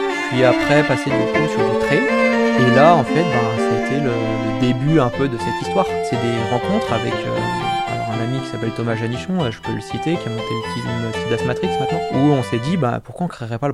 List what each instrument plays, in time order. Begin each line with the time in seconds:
Already playing: viola C#4, cello G4, violin A5
0.11 viola D4, cello F4, violin F5
0.36 cello E4
0.62 cello D4
1.09 viola A3, cello E4, violin C5 A5
1.34 cello F4
1.58 cello G4, violin C#5
1.84 cello A4
2.08 viola A#3, cello C5, violin D5 F5
2.33 cello A#4
2.58 cello D5
2.82 cello D4
3.06 viola A3, cello C4, violin C5 F5
3.32 cello A4
3.56 viola A#3, cello G4, violin D5 F5
3.82 cello F4
4.08 viola C4, cello E4, violin C5 E5
4.62 violin E5
4.87 violin D5
5.12 cello F2, viola F4, violin A4 C5
5.37 cello F2, violin A4 A5
5.63 cello F2, violin A4 G5, viola A4
5.88 cello F2, violin A4 F5
6.13 cello G2, viola G4, violin A#4 E5
6.38 cello G2, violin A#4 D5
6.62 cello G2, violin A#4 C5
6.87 cello G2, violin A#4 D5
7.11 cello A2, violin F4 C5, viola F4
7.36 cello A2, violin F4 A5
7.61 cello A#2, violin G4 G5
7.87 cello A#2, violin G4 F5
8.11 cello C3, viola E4, violin G4 E5
8.37 cello C3, violin G4
8.62 cello C3, violin G4
8.88 cello C3, violin A4
9.14 cello E2, violin G4 E5
9.39 cello E2, violin G4 B5
9.64 cello E2, violin G4 A5, viola G4
9.89 cello E2, violin G4 G5
10.14 cello A2, viola A4, violin C5 E5
10.38 cello A2, violin C5 C6
10.63 cello F2, violin A4 B5, viola B4
10.87 cello F2, violin A4 E5
11.13 cello F2, viola A4, violin A4 D5
11.37 cello F2, violin A4 A5
11.63 cello F2, violin A4 G5
11.88 cello F2, violin A4 F5
12.14 cello G2, violin B4 D5, viola B4
12.40 cello G2, violin B4
12.65 cello G2, violin B4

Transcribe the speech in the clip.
Je suis après passé du coup sur du trail. Et là, en fait, ben, ça a été le, début un peu de cette histoire. C'est des rencontres avec euh, alors un ami qui s'appelle Thomas Janichon, euh, je peux le citer, qui a monté le team Sidas Matrix maintenant, où on s'est dit, bah, pourquoi on créerait pas le